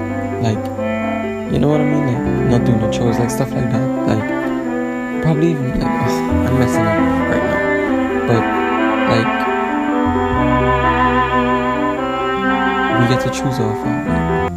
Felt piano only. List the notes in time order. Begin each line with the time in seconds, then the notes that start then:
0.09 C4
0.32 G4
0.54 C4
0.78 C5
1.01 C4
1.23 G4
1.46 B3
1.69 B3
1.92 E4
2.14 D4
2.37 G4
2.60 C4
2.82 C5
3.05 C4
3.27 A4
3.51 C4
3.73 C4
3.96 E4
4.19 C4
4.42 F4
4.65 B3
4.88 B4
5.11 B3
5.34 G4
5.58 B3
5.82 B3
6.05 G4
6.28 D4
6.51 G4
6.73 E4
6.96 B4
7.19 B3
7.42 G4
7.64 D4
7.87 C4
8.09 G4
8.32 C4
8.55 G4
8.77 E4
9.01 C5
9.23 C4
9.46 G4
9.69 D4
9.92 B3
10.14 G4
10.37 D4
10.60 G4
10.83 E4
11.06 B4
11.28 B3
11.52 G4
11.74 D4
11.97 C4
12.20 G4
12.43 C4
12.66 G4
12.89 E4
13.12 C5
13.36 C4
13.59 G4
13.82 D4
14.06 B3
14.29 G4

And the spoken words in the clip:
like you know what I mean, like not doing your chores, like stuff like that. Like probably even like oh, I'm messing up right now, but like we get to choose our family.